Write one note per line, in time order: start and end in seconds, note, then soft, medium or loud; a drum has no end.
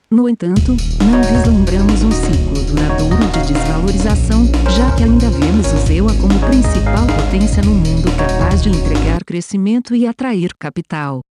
0.56 1.19 D#1 medium
0.56 5.82 A#3 medium
0.56 7.59 C#4 medium
0.56 4.06 D#4 medium
0.56 4.06 F#4 medium
0.56 5.82 C#5 medium
0.56 kick loud
0.56 ride medium
0.56 tambourine soft
0.78 ride medium
0.78 tambourine medium
0.91 tambourine soft
1.00 snare loud
1.00 ride medium
1.13 1.32 D#4 medium
1.13 1.32 F#4 medium
1.13 1.32 C#5 loud
1.13 ride soft
1.23 1.40 D#1 medium
1.23 ride medium
1.23 tambourine medium
1.35 1.43 D#4 medium
1.35 1.43 F#4 medium
1.35 1.43 C#5 medium
1.35 kick medium
1.35 tambourine soft
1.45 1.80 D#1 medium
1.45 kick loud
1.45 ride medium
1.45 tambourine soft
1.67 ride medium
1.67 tambourine medium
1.79 2.07 G#1 medium
1.79 tambourine soft
1.89 snare loud
1.89 ride medium
1.89 tambourine soft
2.01 snare soft
2.11 2.96 D#1 loud
2.11 2.26 D#4 medium
2.11 2.26 F#4 medium
2.11 2.26 D#5 medium
2.11 ride medium
2.11 tambourine medium
2.23 snare soft
2.23 tambourine soft
2.33 kick loud
2.33 ride medium
2.33 tambourine soft
2.55 ride medium
2.55 tambourine medium
2.67 tambourine soft
2.77 snare loud
2.77 ride medium
2.77 tambourine soft
2.89 2.97 D#4 medium
2.89 2.97 F#4 medium
2.89 2.97 C#5 medium
2.99 3.17 D#1 medium
2.99 ride medium
2.99 tambourine medium
3.11 3.25 D#4 medium
3.11 3.25 F#4 medium
3.11 3.25 D#5 medium
3.11 kick medium
3.11 tambourine soft
3.21 4.06 D#1 medium
3.21 snare loud
3.21 tambourine soft
3.34 3.42 D#4 medium
3.34 3.42 F#4 medium
3.34 3.42 F5 medium
3.34 ride medium
3.43 tambourine medium
3.55 3.69 D#4 medium
3.55 3.69 F#4 medium
3.55 3.69 F5 medium
3.55 snare loud
3.55 tambourine soft
3.65 ride medium
3.65 tambourine soft
3.88 ride medium
3.88 tambourine medium
4.00 snare soft
4.00 tambourine soft
4.10 4.72 A#1 medium
4.10 5.85 F4 medium
4.10 5.85 C5 medium
4.10 kick loud
4.10 ride medium
4.10 tambourine soft
4.32 ride medium
4.32 tambourine medium
4.44 tambourine soft
4.54 snare loud
4.54 ride medium
4.66 4.85 C#4 medium
4.66 4.85 A#4 medium
4.66 4.85 C5 loud
4.66 ride soft
4.76 4.93 A#1 medium
4.76 ride medium
4.76 tambourine medium
4.88 4.96 C#4 medium
4.88 4.96 A#4 medium
4.88 4.96 C5 medium
4.88 kick medium
4.88 tambourine soft
4.98 5.34 A#1 medium
4.98 kick loud
4.98 ride medium
4.98 tambourine soft
5.20 ride medium
5.20 tambourine medium
5.32 5.60 D#2 medium
5.32 tambourine soft
5.42 snare loud
5.42 ride medium
5.42 tambourine soft
5.54 snare soft
5.64 6.49 G#1 loud
5.64 5.79 C#4 medium
5.64 5.79 A#4 medium
5.64 5.79 C#5 medium
5.64 ride medium
5.64 tambourine medium
5.76 snare soft
5.76 tambourine soft
5.86 7.61 G#3 medium
5.86 9.17 D#4 medium
5.86 9.17 C#5 medium
5.86 7.61 D#5 medium
5.86 kick loud
5.86 ride medium
5.86 tambourine soft
6.08 ride medium
6.08 tambourine medium
6.20 tambourine soft
6.30 snare loud
6.30 ride medium
6.30 tambourine soft
6.42 6.50 D#4 medium
6.42 6.50 G#4 medium
6.42 6.50 C#5 medium
6.52 6.70 G#1 medium
6.52 ride medium
6.52 tambourine medium
6.64 6.78 D#4 medium
6.64 6.78 G#4 medium
6.64 6.78 D#5 medium
6.64 kick medium
6.64 tambourine soft
6.74 6.96 G#1 medium
6.74 ride medium
6.74 tambourine soft
6.86 6.94 D#4 medium
6.86 6.94 G#4 medium
6.86 6.94 F5 medium
6.96 7.59 G#1 loud
6.96 kick medium
6.96 ride medium
6.96 tambourine medium
7.08 7.22 D#4 medium
7.08 7.22 G#4 medium
7.08 7.22 F5 medium
7.08 snare loud
7.08 tambourine soft
7.18 snare loud
7.18 ride medium
7.18 tambourine soft
7.31 ride soft
7.41 ride medium
7.41 tambourine medium
7.53 kick medium
7.53 tambourine soft
7.63 8.25 D#1 medium
7.63 9.17 A#3 medium
7.63 9.17 C#4 medium
7.63 9.17 F#4 medium
7.63 kick loud
7.63 ride medium
7.63 tambourine soft
7.85 ride medium
7.85 tambourine medium
7.97 tambourine soft
8.07 snare loud
8.07 ride medium
8.19 8.38 D#4 medium
8.19 8.38 F#4 medium
8.19 8.38 C#5 loud
8.19 ride soft
8.29 8.46 D#1 medium
8.29 ride medium
8.29 tambourine medium
8.41 8.49 D#4 medium
8.41 8.49 F#4 medium
8.41 8.49 C#5 medium
8.41 kick medium
8.41 tambourine soft
8.51 8.87 D#1 medium
8.51 kick loud
8.51 ride medium
8.51 tambourine soft
8.73 ride medium
8.73 tambourine medium
8.85 9.13 G#1 medium
8.85 tambourine soft
8.95 snare loud
8.95 ride medium
8.95 tambourine soft
9.07 snare soft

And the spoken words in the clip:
No entanto, não vislumbramos um ciclo duradouro de desvalorização, já que ainda vemos o ZEUA como principal potência no mundo capaz de entregar crescimento e atrair capital.